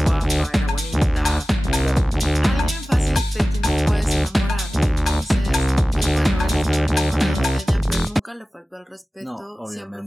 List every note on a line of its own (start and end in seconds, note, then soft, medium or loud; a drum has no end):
0.06 0.19 D2 medium
0.06 kick loud
0.06 closed hi-hat medium
0.06 cabasa medium
0.21 0.42 D2 loud
0.21 closed hi-hat medium
0.21 cabasa soft
0.30 open hi-hat loud
0.30 cabasa medium
0.44 closed hi-hat soft
0.44 cabasa soft
0.54 kick loud
0.54 snare loud
0.54 closed hi-hat medium
0.54 cabasa soft
0.68 closed hi-hat medium
0.68 cabasa soft
0.68 high woodblock medium
0.78 open hi-hat loud
0.78 cabasa medium
0.92 1.38 D2 medium
0.92 closed hi-hat soft
0.92 cabasa soft
1.01 kick loud
1.01 closed hi-hat medium
1.01 cabasa medium
1.16 closed hi-hat medium
1.16 cabasa soft
1.25 open hi-hat loud
1.25 cabasa medium
1.25 high woodblock medium
1.40 cabasa soft
1.49 kick loud
1.49 snare loud
1.49 closed hi-hat medium
1.49 cabasa medium
1.64 2.09 C2 loud
1.64 closed hi-hat soft
1.64 cabasa soft
1.73 open hi-hat loud
1.73 cabasa medium
1.73 high woodblock medium
1.88 closed hi-hat soft
1.88 cabasa soft
1.96 kick loud
1.96 closed hi-hat medium
1.96 cabasa soft
2.11 2.19 D2 loud
2.11 closed hi-hat medium
2.11 cabasa soft
2.20 2.67 D2 medium
2.20 open hi-hat loud
2.20 cabasa medium
2.35 closed hi-hat soft
2.35 cabasa soft
2.44 kick loud
2.44 snare loud
2.44 closed hi-hat medium
2.44 cabasa medium
2.59 closed hi-hat medium
2.59 cabasa soft
2.59 high woodblock medium
2.68 open hi-hat loud
2.68 cabasa medium
2.83 closed hi-hat soft
2.83 cabasa soft
2.92 3.14 D2 loud
2.92 kick loud
2.92 closed hi-hat medium
2.92 cabasa soft
3.07 closed hi-hat medium
3.07 cabasa soft
3.16 kick medium
3.16 open hi-hat loud
3.16 cabasa medium
3.16 high woodblock medium
3.31 cabasa soft
3.40 kick loud
3.40 snare loud
3.40 closed hi-hat medium
3.40 cabasa medium
3.54 closed hi-hat medium
3.54 cabasa soft
3.63 3.86 D2 loud
3.63 open hi-hat loud
3.63 cabasa medium
3.63 high woodblock medium
3.78 closed hi-hat soft
3.78 cabasa soft
3.87 4.00 D2 loud
3.87 kick loud
3.87 closed hi-hat medium
3.87 cabasa soft
4.02 4.23 D2 loud
4.02 closed hi-hat medium
4.02 cabasa soft
4.11 open hi-hat loud
4.11 cabasa medium
4.26 closed hi-hat soft
4.26 cabasa soft
4.35 kick loud
4.35 snare loud
4.35 closed hi-hat medium
4.35 cabasa soft
4.49 closed hi-hat medium
4.49 cabasa soft
4.49 high woodblock medium
4.59 open hi-hat loud
4.59 cabasa medium
4.73 5.19 D2 medium
4.73 closed hi-hat soft
4.73 cabasa soft
4.82 kick loud
4.82 closed hi-hat medium
4.82 cabasa soft
4.97 closed hi-hat medium
4.97 cabasa soft
5.06 open hi-hat loud
5.06 cabasa medium
5.06 high woodblock medium
5.22 cabasa soft
5.30 kick loud
5.30 snare loud
5.30 closed hi-hat medium
5.30 cabasa soft
5.45 5.90 C2 loud
5.45 closed hi-hat medium
5.45 cabasa soft
5.54 open hi-hat loud
5.54 cabasa medium
5.54 high woodblock medium
5.68 closed hi-hat soft
5.68 cabasa soft
5.78 kick loud
5.78 closed hi-hat medium
5.78 cabasa soft
5.92 6.00 D2 loud
5.92 closed hi-hat medium
5.92 cabasa soft
6.01 6.48 D2 loud
6.01 open hi-hat loud
6.01 cabasa medium
6.16 closed hi-hat soft
6.16 cabasa soft
6.25 kick loud
6.25 snare loud
6.25 closed hi-hat medium
6.25 cabasa medium
6.40 closed hi-hat medium
6.40 cabasa soft
6.40 high woodblock medium
6.49 6.61 D2 loud
6.49 open hi-hat loud
6.49 cabasa medium
6.64 6.85 D2 loud
6.64 closed hi-hat soft
6.64 cabasa soft
6.73 closed hi-hat medium
6.73 cabasa medium
6.88 7.09 D2 loud
6.88 closed hi-hat medium
6.88 cabasa soft
6.97 open hi-hat loud
6.97 cabasa medium
6.97 high woodblock medium
7.11 7.33 D2 medium
7.11 closed hi-hat soft
7.11 cabasa soft
7.20 snare loud
7.20 closed hi-hat medium
7.20 cabasa soft
7.34 7.57 C2 loud
7.34 closed hi-hat medium
7.34 cabasa soft
7.44 open hi-hat loud
7.44 cabasa medium
7.44 high woodblock medium
7.59 closed hi-hat soft
7.59 cabasa soft
7.68 7.81 E1 medium
7.68 kick loud
7.68 closed hi-hat medium
7.68 cabasa medium
7.82 8.04 E1 loud
7.82 closed hi-hat medium
7.82 cabasa soft
7.92 open hi-hat loud
7.92 cabasa medium
8.06 closed hi-hat soft
8.06 cabasa soft
8.16 kick loud
8.16 snare loud
8.16 closed hi-hat medium
8.16 cabasa medium